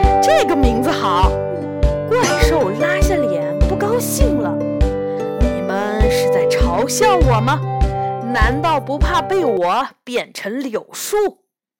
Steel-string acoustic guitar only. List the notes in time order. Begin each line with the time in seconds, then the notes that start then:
Already playing: G4
0.03 G2 D4
0.42 D4
0.64 D3
1.03 D4
1.22 G2 D4
1.61 D4
1.83 D3
2.23 D4 F4
2.41 D3 A#4
2.61 C5
2.80 F#4 D5
3.02 D4 F#4
3.42 C5
3.62 A2 C5
4.00 C5
4.21 D4
4.60 C5
4.81 G3 B4
5.20 A4
5.40 B3 D5
5.80 G4
6.00 D3 B4
6.40 A4
6.61 B3
7.02 B4
7.21 C3 C5
7.62 G4
7.82 G3 G4
8.21 G4
8.43 C3 A#4
9.01 G3
9.42 A#4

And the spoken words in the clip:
这个名字好。怪兽拉下脸，不高兴了。你们是在嘲笑我吗？难道不怕被我变成柳树？